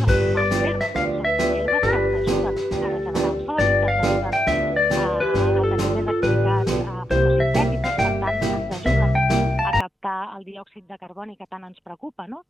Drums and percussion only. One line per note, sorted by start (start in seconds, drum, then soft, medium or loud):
0.07 brush sweep medium
0.07 kick medium
0.07 snare soft
0.07 crash medium
0.51 snare medium
0.51 hi-hat pedal medium
0.81 snare soft
0.95 brush sweep soft
0.95 snare soft
1.39 snare medium
1.39 hi-hat pedal medium
1.83 brush sweep soft
1.83 snare soft
2.27 snare medium
2.27 hi-hat pedal medium
2.56 snare soft
2.71 brush sweep soft
2.71 snare soft
3.15 snare medium
3.15 hi-hat pedal medium
3.59 brush sweep soft
3.59 snare soft
4.03 snare medium
4.03 hi-hat pedal medium
4.32 snare soft
4.47 brush sweep soft
4.47 snare soft
4.91 snare medium
4.91 hi-hat pedal medium
5.35 brush sweep soft
5.35 snare soft
5.79 snare medium
5.79 hi-hat pedal medium
6.23 brush sweep soft
6.23 snare soft
6.67 snare medium
6.67 hi-hat pedal medium
7.11 brush sweep soft
7.11 snare soft
7.54 snare medium
7.54 hi-hat pedal medium
7.84 snare soft
7.98 brush sweep soft
7.98 snare soft
8.42 snare medium
8.42 hi-hat pedal medium
8.71 snare soft
8.86 brush sweep soft
8.86 snare soft
9.30 snare medium
9.30 hi-hat pedal medium
9.74 brush sweep soft
9.74 snare soft